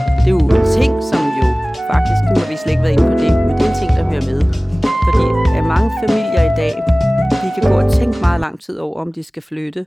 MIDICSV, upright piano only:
0, 0, Header, 1, 2, 480
1, 0, Start_track
1, 0, Tempo, 618557
1, 396, Time_signature, 4, 2, 24, 8
1, 6546, End_track
2, 0, Start_track
2, 0, Title_t, "Upright piano"
2, 0, Program_c, 0, 0
2, 0, Note_on_c, 0, 58, 67
2, 0, Note_on_c, 0, 60, 64
2, 0, Note_on_c, 0, 63, 60
2, 0, Note_on_c, 0, 72, 75
2, 354, Note_off_c, 0, 58, 0
2, 361, Note_off_c, 0, 60, 0
2, 366, Note_off_c, 0, 63, 0
2, 371, Note_off_c, 0, 72, 0
2, 379, Note_on_c, 0, 57, 84
2, 393, Note_on_c, 0, 64, 77
2, 403, Note_on_c, 0, 66, 69
2, 414, Note_on_c, 0, 69, 91
2, 2276, Note_off_c, 0, 57, 0
2, 2283, Note_off_c, 0, 64, 0
2, 2288, Note_off_c, 0, 66, 0
2, 2294, Note_off_c, 0, 69, 0
2, 2301, Note_on_c, 0, 56, 75
2, 2312, Note_on_c, 0, 64, 67
2, 2325, Note_on_c, 0, 66, 61
2, 2334, Note_on_c, 0, 59, 73
2, 3957, Note_off_c, 0, 56, 0
2, 3963, Note_off_c, 0, 64, 0
2, 3969, Note_off_c, 0, 66, 0
2, 3973, Note_off_c, 0, 59, 0
2, 3979, Note_on_c, 0, 57, 61
2, 3989, Note_on_c, 0, 60, 58
2, 4002, Note_on_c, 0, 67, 60
2, 4012, Note_on_c, 0, 71, 72
2, 5876, Note_off_c, 0, 57, 0
2, 5881, Note_off_c, 0, 60, 0
2, 5888, Note_off_c, 0, 67, 0
2, 5893, Note_off_c, 0, 71, 0
2, 5904, Note_on_c, 0, 57, 64
2, 5915, Note_on_c, 0, 60, 61
2, 5926, Note_on_c, 0, 67, 56
2, 5939, Note_on_c, 0, 74, 72
2, 6546, Note_off_c, 0, 57, 0
2, 6546, Note_off_c, 0, 60, 0
2, 6546, Note_off_c, 0, 67, 0
2, 6546, Note_off_c, 0, 74, 0
2, 6546, End_track
0, 0, End_of_file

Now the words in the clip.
Det er jo en ting, som jo faktisk, nu må vi slet ikke være inde på det, men det er en ting, der hører med. Fordi at mange familier i dag, de kan gå og tænke meget lang tid over, om de skal flytte.